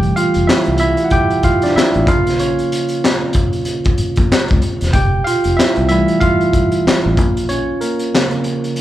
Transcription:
0.00 0.11 F1 loud
0.00 0.28 E3 medium
0.00 0.29 G3 soft
0.00 0.29 A3 medium
0.00 0.14 G4 medium
0.00 0.16 G5 medium
0.00 closed hi-hat soft
0.16 0.46 F4 medium
0.16 0.49 F5 loud
0.16 closed hi-hat medium
0.34 0.46 F1 medium
0.34 closed hi-hat soft
0.47 0.78 E4 medium
0.47 0.78 E5 loud
0.47 muted fingered electric bass stroke soft
0.47 snare loud
0.47 clap loud
0.65 0.94 C2 medium
0.65 closed hi-hat soft
0.78 1.05 E4 medium
0.78 1.07 E5 loud
0.78 closed hi-hat medium
0.97 closed hi-hat soft
1.04 1.11 F#5 medium
1.10 1.27 G4 medium
1.10 1.26 G5 loud
1.10 kick medium
1.10 closed hi-hat medium
1.30 closed hi-hat soft
1.43 1.62 F4 medium
1.43 1.64 F5 medium
1.43 kick medium
1.43 closed hi-hat medium
1.62 1.75 D4 medium
1.62 1.76 D5 medium
1.62 snare soft
1.62 closed hi-hat soft
1.76 2.06 E4 medium
1.76 2.05 E5 loud
1.76 muted fingered electric bass stroke soft
1.76 snare loud
1.76 clap medium
1.94 2.08 A1 medium
1.94 closed hi-hat soft
2.07 2.62 A#1 loud
2.07 2.99 C#3 medium
2.07 3.00 F3 soft
2.07 3.00 A#3 medium
2.07 2.38 F4 medium
2.07 2.41 F5 medium
2.07 kick loud
2.07 closed hi-hat medium
2.27 snare soft
2.27 closed hi-hat medium
2.39 4.27 C#4 medium
2.39 4.27 C#5 medium
2.39 closed hi-hat medium
2.59 closed hi-hat soft
2.72 closed hi-hat medium
2.89 closed hi-hat soft
3.04 snare loud
3.04 clap medium
3.33 kick loud
3.33 closed hi-hat medium
3.53 closed hi-hat soft
3.65 closed hi-hat medium
3.84 kick loud
3.84 closed hi-hat soft
3.98 muted fingered electric bass stroke medium
3.98 closed hi-hat medium
4.16 4.29 A#1 medium
4.16 kick medium
4.16 closed hi-hat soft
4.31 muted fingered electric bass stroke soft
4.31 snare loud
4.31 clap medium
4.48 4.62 C#2 medium
4.48 kick medium
4.48 closed hi-hat soft
4.62 closed hi-hat medium
4.81 4.93 E1 medium
4.81 snare soft
4.81 closed hi-hat soft
4.93 5.21 F1 loud
4.93 5.25 G4 medium
4.93 5.27 G5 loud
4.93 kick loud
4.93 closed hi-hat medium
5.24 5.56 F4 medium
5.24 5.58 F5 loud
5.24 closed hi-hat medium
5.44 5.56 F1 medium
5.44 closed hi-hat soft
5.57 5.88 E4 medium
5.57 5.87 E5 loud
5.57 muted fingered electric bass stroke soft
5.57 snare loud
5.57 clap loud
5.76 6.05 C2 medium
5.76 closed hi-hat soft
5.89 6.35 E3 medium
5.89 6.35 G3 medium
5.89 6.35 A3 medium
5.89 6.20 E4 medium
5.89 6.19 E5 loud
5.89 closed hi-hat medium
6.08 closed hi-hat soft
6.20 7.46 F4 medium
6.20 7.53 F5 loud
6.20 kick medium
6.20 closed hi-hat medium
6.41 closed hi-hat soft
6.53 kick medium
6.53 closed hi-hat medium
6.72 closed hi-hat soft
6.86 muted fingered electric bass stroke soft
6.86 snare loud
6.86 clap medium
7.06 7.18 A1 medium
7.17 7.72 A#1 loud
7.17 kick loud
7.17 closed hi-hat medium
7.37 closed hi-hat medium
7.49 7.80 C#4 medium
7.49 7.82 C#5 medium
7.49 closed hi-hat medium
7.81 8.14 A#3 medium
7.81 8.73 A#4 medium
7.81 closed hi-hat medium
7.99 closed hi-hat soft
8.14 8.81 C#3 medium
8.14 8.81 F3 medium
8.14 8.81 A#3 medium
8.14 snare loud
8.14 clap medium
8.31 closed hi-hat soft
8.44 closed hi-hat medium
8.64 closed hi-hat soft
8.76 closed hi-hat medium

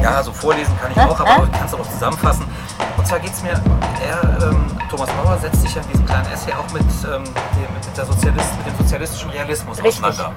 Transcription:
0.12 shaker soft
0.41 shaker medium
0.52 clap medium
0.52 low woodblock medium
0.52 shaker soft
0.67 udu medium
0.67 shaker soft
0.97 kick loud
0.97 shaker medium
1.10 shaker medium
1.26 shaker soft
1.38 kick loud
1.38 low woodblock medium
1.54 clap medium
1.54 udu medium
1.54 shaker medium
1.67 shaker soft
1.84 shaker soft
2.12 shaker medium
2.23 kick loud
2.23 low woodblock medium
2.23 shaker medium
2.41 shaker soft
2.69 shaker medium
2.81 clap medium
2.81 shaker soft
2.97 udu medium
2.97 shaker soft
3.09 low woodblock medium
3.27 shaker medium
3.39 shaker medium
3.53 udu medium
3.53 shaker soft
3.66 kick loud
3.83 clap medium
3.83 shaker medium
3.95 low woodblock medium
3.95 shaker medium
4.12 shaker soft
4.23 kick loud
4.38 udu medium
4.38 shaker medium
4.52 kick loud
4.52 shaker medium
4.68 shaker soft
4.80 low woodblock medium
4.97 shaker medium
5.09 clap medium
5.09 shaker medium
5.24 udu loud
5.24 shaker soft
5.54 kick loud
5.54 shaker medium
5.66 low woodblock medium
5.66 shaker medium
5.82 shaker soft
5.94 kick loud
6.10 clap medium
6.10 udu loud
6.10 shaker medium
6.24 shaker medium
6.40 shaker soft
6.51 low woodblock medium
6.69 shaker medium
6.80 kick loud
6.80 shaker medium
6.97 shaker soft
7.26 shaker medium
7.37 clap medium
7.37 low woodblock medium
7.37 shaker medium
7.53 udu medium
7.53 shaker soft
7.83 shaker medium
7.95 shaker medium
8.10 udu medium
8.10 shaker soft
8.23 kick loud
8.23 low woodblock medium
8.39 clap medium
8.39 shaker medium
8.52 shaker medium
8.69 shaker soft
8.80 kick loud

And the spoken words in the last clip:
Ja, so vorlesen kann ich auch, aber ich kann es auch zusammenfassen. Und zwar geht es mir, er, ähm, Thomas Bauer setzt sich ja in diesem kleinen Essay auch mit, ähm, dem, mit, der Sozialist, mit dem sozialistischen Realismus Richtig, auseinander.